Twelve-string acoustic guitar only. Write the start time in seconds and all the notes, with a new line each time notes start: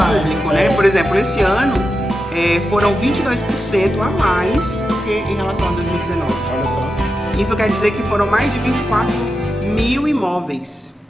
Already playing: B3 G4
0.01 G3
0.19 E4
0.36 G4
0.71 B3
0.88 G4
1.06 B3
1.24 G4
1.41 G3
1.58 E4
1.75 G4
1.93 E4
2.10 B3
2.28 G4
2.46 B3
2.63 G4
2.80 E3
2.98 E4
3.15 A4
3.33 E4
3.51 C4
3.68 A4
3.86 C4
4.03 A4
4.20 E3
4.38 E4
4.56 A4
4.73 E4
4.90 C4
5.07 A4
5.25 C4
5.42 A4
5.60 G3
5.77 E4
5.95 G4
6.12 E4
6.29 B3
6.47 G4
6.64 B3
6.82 G4
6.99 G3
7.17 E4
7.34 G4
7.52 E4
7.70 B3
7.87 G4
8.05 B3
8.21 G4
8.39 F3
8.57 D4
8.75 G4
8.92 D4
9.09 B3
9.27 G4
9.44 B3
9.62 G4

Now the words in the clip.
mais, público, né? Por exemplo, esse ano é, foram 22% a mais do que em relação a 2019. Olha só. Isso quer dizer que foram mais de 24 mil imóveis